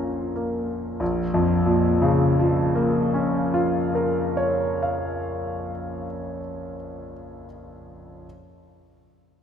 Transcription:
Already playing: A#1 A#2 F3 C#4 F4 A#4 F5 A#5
0.36 A#3
1.00 A#1
1.34 F2
1.66 A#2
2.02 C#3
2.39 F3
2.75 A#3
3.14 C#4
3.54 F4
3.95 A#4
4.37 C#5
4.82 F5

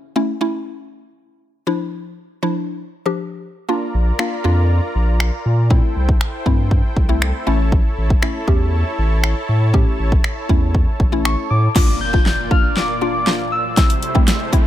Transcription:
0.16 A3 C#4 E4
0.41 A3 C#4 E4
1.67 F3 D4 E4
2.43 F3 D4 E4
3.06 F3 D4 G4
3.69 A#3 D4 F4 A#4 D5 A#5
3.94 A#1
4.19 A#3 D4 F4, finger snap
4.44 F2 A#3 D4 F4
4.95 A#1
5.20 finger snap
5.45 A#2
5.70 A3 C4 E4 A4 C5 G5, kick
5.96 C2
6.09 kick
6.21 finger snap
6.46 G2 A3 C4 E4, kick
6.71 kick
6.97 C2, kick
7.09 A3 C4 E4
7.22 finger snap
7.47 A1 A3 C#4 E4 C#5 A5
7.72 kick
7.98 A1
8.10 kick
8.22 A3 C#4 E4, finger snap
8.47 E2 A3 C#4 G4, kick
8.98 A1
9.24 finger snap
9.49 A2
9.74 A3 C#4 G4, kick
9.99 A1
10.12 kick
10.24 finger snap
10.49 E2 A3 C#4 E4, kick
10.75 kick
11.00 A1, kick
11.12 A3 C#4 E4
11.25 C#6, finger snap
11.50 A2 D6
11.75 A#3 D4 F4 D5, kick, snare, crash, impact, riser
12.01 G6
12.13 A#3 D4 F4, kick
12.26 snare
12.51 A#3 D4 F4 F6, kick
12.77 D6, snare
13.01 A#3 D4 F4 D6
13.27 A#3 D4 F4, snare
13.52 E6
13.77 A3 C4 E4, kick, snare, closed hi-hat
13.90 closed hi-hat
14.03 closed hi-hat
14.15 A3 C4 E4, kick
14.28 snare, closed hi-hat
14.53 A3 C4 E4, kick, closed hi-hat

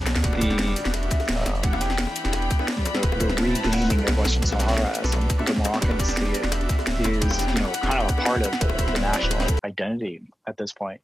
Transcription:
Already playing: B1 A3 D4 F#4 A4 B4 B5
0.06 snare, closed hi-hat, high bongo, cabasa
0.15 D2, snare, closed hi-hat
0.23 E1 G3 B3 D4 F#4 D5, kick, closed hi-hat, ride bell
0.33 high bongo
0.40 G3 B3 D4 G4, kick, closed hi-hat, ride bell, cabasa
0.50 snare
0.58 snare, closed hi-hat, ride bell
0.68 snare, high bongo
0.76 closed hi-hat, ride bell, cabasa
0.84 E1 G3 B3 D4 F#4, snare, closed hi-hat
0.94 E5, closed hi-hat, ride bell, high bongo
1.01 G3 B3 D4 F#4, closed hi-hat
1.11 kick, snare, closed hi-hat, ride bell, cabasa
1.20 closed hi-hat, high bongo
1.28 D1, snare, closed hi-hat, open hi-hat, ride bell
1.38 snare
1.46 E1 E3 B5, snare, closed hi-hat, ride bell, high bongo, cabasa
1.55 closed hi-hat
1.63 B3 D4 E4 G4 F#5, kick, closed hi-hat, ride bell
1.73 snare, high bongo
1.80 B3 D4 E4 G4 G5, snare, closed hi-hat, ride bell, cabasa
1.90 snare
1.98 snare, closed hi-hat, ride bell
2.07 high bongo
2.16 closed hi-hat, ride bell, cabasa
2.24 E1 B3 D4 E4 G4, snare, closed hi-hat
2.33 G5, closed hi-hat, ride bell, high bongo
2.42 closed hi-hat
2.51 kick, closed hi-hat, ride bell, cabasa
2.59 B3 D4 E4 B4, high bongo
2.68 D5, snare, closed hi-hat, ride bell
2.77 kick, snare
2.86 closed hi-hat, ride bell, high bongo, cabasa
2.95 snare
3.02 D1 F#3 C4 E4 F#4 B4, kick, closed hi-hat, ride bell
3.12 high bongo
3.19 C4 E4 F#4 C5, kick, closed hi-hat, ride bell, cabasa
3.29 snare
3.37 A5, snare, closed hi-hat, ride bell
3.47 snare, high bongo
3.55 closed hi-hat, ride bell, cabasa
3.63 D1 C4 E4 F#4 B4, snare, closed hi-hat
3.73 F#5, closed hi-hat, ride bell, high bongo
3.80 C4 E4 F#4 B4, closed hi-hat
3.90 A4, kick, snare, closed hi-hat, ride bell, cabasa
3.98 closed hi-hat, high bongo
4.08 C2, snare, closed hi-hat, open hi-hat, ride bell
4.17 snare
4.24 B1 A3 D4 B4, snare, closed hi-hat, ride bell, high bongo, cabasa
4.35 closed hi-hat
4.41 D4 F#4 A4 B4, kick, closed hi-hat, ride bell
4.51 snare, high bongo
4.59 D4 F#4 A4 B4, snare, closed hi-hat, ride bell, cabasa
4.68 snare, closed hi-hat
4.73 snare, closed hi-hat
4.77 snare, closed hi-hat, ride bell
4.86 high bongo
4.94 closed hi-hat, ride bell, cabasa
5.03 B1 D4 F#4 A4 B4, snare, closed hi-hat
5.12 closed hi-hat, ride bell, high bongo
5.21 closed hi-hat
5.30 kick, closed hi-hat, ride bell, cabasa
5.38 D4 F#4 A4 E5, high bongo
5.47 snare, closed hi-hat, ride bell
5.56 kick, snare
5.64 closed hi-hat, ride bell, high bongo, cabasa
5.74 snare
5.81 E1 G3 B3 D4 F#4 B4, kick, closed hi-hat, ride bell
5.91 high bongo
5.98 G3 B3 D4 G4 D5, kick, closed hi-hat, ride bell, cabasa
6.09 snare
6.17 snare, closed hi-hat, ride bell
6.26 snare, high bongo
6.34 closed hi-hat, ride bell, cabasa
6.42 E1 G3 B3 D4 F#4, snare, closed hi-hat
6.52 E5, closed hi-hat, ride bell, high bongo
6.59 G3 B3 D4 F#4, closed hi-hat
6.69 kick, snare, closed hi-hat, ride bell, cabasa
6.79 closed hi-hat, high bongo
6.87 D1 E5, snare, closed hi-hat, open hi-hat, ride bell
6.96 snare
7.04 E1 E3 B5, snare, closed hi-hat, ride bell, high bongo, cabasa
7.14 closed hi-hat
7.21 B3 D4 E4 G4 G5, kick, closed hi-hat, ride bell
7.30 snare, high bongo
7.38 B3 D4 E4 G4, snare, closed hi-hat, ride bell, cabasa
7.47 snare
7.56 F#5, snare, closed hi-hat, ride bell
7.65 high bongo
7.74 closed hi-hat, ride bell, cabasa
7.82 E1 B3 D4 E4 G4, snare, closed hi-hat
7.91 G5, closed hi-hat, ride bell, high bongo
8.00 closed hi-hat
8.08 F#5, kick, closed hi-hat, ride bell, cabasa
8.17 B3 D4 E4 B4, high bongo
8.26 snare, closed hi-hat, ride bell
8.35 kick, snare
8.44 closed hi-hat, ride bell, high bongo, cabasa
8.53 snare
8.60 D1 F#3 C4 E4 F#4 B4 E5, kick, closed hi-hat, ride bell
8.69 high bongo
8.77 C4 E4 F#4 C5, kick, closed hi-hat, ride bell, cabasa
8.88 E5, snare
8.96 D5, snare, closed hi-hat, ride bell
9.05 snare, high bongo
9.13 snare, closed hi-hat, ride bell, cabasa
9.22 D1 C4 E4 F#4 B4
9.31 C5, closed hi-hat, ride bell, high bongo
9.38 C4 E4 F#4 B4, snare, closed hi-hat
9.48 A4, kick, snare, closed hi-hat, ride bell, cabasa

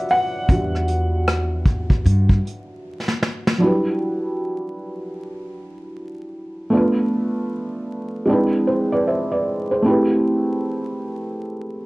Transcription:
Already playing: G3 D4 F#4 B4 C#5 D5 E5 F#5
0.08 F#5, open hi-hat
0.49 E2 G3 D4 F#4, kick, closed hi-hat
0.75 cross-stick
0.88 closed hi-hat
1.28 cross-stick, closed hi-hat
1.66 kick, closed hi-hat
1.90 kick
2.06 G2, closed hi-hat
2.29 kick
2.47 closed hi-hat
3.08 snare
3.23 snare
3.47 snare
3.58 F#3 D4 E4
3.63 G3 F#4 B4
6.70 A3 B3 D4
6.75 F4 B4
8.26 G#3 C4 D4
8.31 E4 B4
8.67 G#4 C5
8.92 B4 D5
9.07 C5 E5
9.32 B4 D5
9.71 G#4 C5
9.82 A3 C4 E4
9.88 G4 B4

